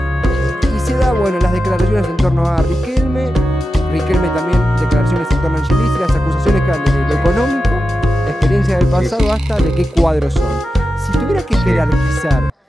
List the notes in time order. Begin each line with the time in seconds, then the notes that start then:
Already playing: C#2 F3 G#3 F4 C#5
0.23 C2 C3 F4 G#4 C5, kick, open hi-hat, cowbell
0.49 closed hi-hat
0.62 C#2 C#3 C5, kick, cross-stick, closed hi-hat
0.87 closed hi-hat, cowbell
1.02 F4 G#4 C5, kick, cross-stick, closed hi-hat
1.26 closed hi-hat
1.41 G#1 G#2, kick, closed hi-hat
1.65 closed hi-hat
1.79 G#1 G#2 F4 G#4 C5, kick, closed hi-hat
2.04 cowbell
2.19 C2 C3, kick, cross-stick, closed hi-hat
2.45 closed hi-hat
2.58 C#2 C#3 F4 G#4 C5, kick, open hi-hat
2.83 cowbell
2.97 D#2 D#3 F#3 C#4 D#4 F#4, kick, closed hi-hat
3.35 C#2 C#3 D#4 F#4 C#5, kick, closed hi-hat, cowbell
3.61 closed hi-hat
3.74 D#2 D#3, kick, cross-stick, closed hi-hat
3.99 closed hi-hat, cowbell
4.13 D#4 F#4 A#4 C#5, kick, closed hi-hat
4.38 closed hi-hat
4.53 A#1 A#2, kick, closed hi-hat
4.77 closed hi-hat
4.91 A#1 A#2 D#4 F#4 C#5, kick, closed hi-hat
5.16 cowbell
5.30 C#2 C#3, kick, cross-stick, closed hi-hat
5.57 closed hi-hat
5.70 C2 C3 D#4 F#4 C#5 D#5, kick, open hi-hat
5.95 cowbell
6.08 C#2 C#3 F3 G#3 F4 C5, kick, closed hi-hat
6.46 C2 C3 F4 G#4 C5 C#5, kick, closed hi-hat, cowbell
6.73 closed hi-hat
6.86 C#2 C#3, kick, cross-stick, closed hi-hat
7.11 closed hi-hat, cowbell
7.25 F4 G#4 C5, kick, open hi-hat
7.50 closed hi-hat
7.64 G#1 G#2, kick, closed hi-hat, cowbell
7.89 closed hi-hat
8.03 G#1 G#2 F4 G#4 C5, kick, open hi-hat
8.27 cowbell
8.42 C2 C3, kick, cross-stick, closed hi-hat
8.68 closed hi-hat
8.81 C2 C3 F4 G#4 C5, kick, open hi-hat
9.06 cowbell
9.20 C#2 C#3, kick, closed hi-hat, vibraslap
9.58 C2 C3 F4 G#4 C5, kick, closed hi-hat, cowbell
9.84 closed hi-hat
9.97 C#2 C#3, kick, cross-stick, closed hi-hat
10.22 cowbell
10.36 F4 G#4 C5, kick, open hi-hat
10.61 A#4, closed hi-hat
10.75 F#1 F#2 A#4, kick, closed hi-hat, cowbell
11.13 F#1 F#2 D#4 G#4 A#4 C#5, kick, closed hi-hat
11.38 closed hi-hat, cowbell
11.53 A#1 A#2 A#4, kick, cross-stick, closed hi-hat
11.92 C2 C3 D#4 A#4 C#5, kick, open hi-hat
12.16 closed hi-hat, cowbell
12.30 C#2 C#3 C5, kick, closed hi-hat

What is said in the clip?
Eh, y se da, bueno, las declaraciones en torno a Riquelme. Riquelme también declaraciones en torno a Angelisi, las acusaciones que van desde lo Sí. económico, experiencia del sí, pasado, sí. hasta de qué cuadros son. Si tuvieras que jerarquizar